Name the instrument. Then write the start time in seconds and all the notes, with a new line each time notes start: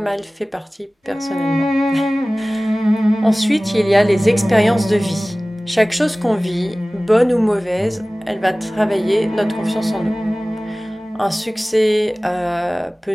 cello
1.08 C#4
2.26 A3
3.61 A2 G3
5.27 F3
7.80 A2
8.08 E3 A3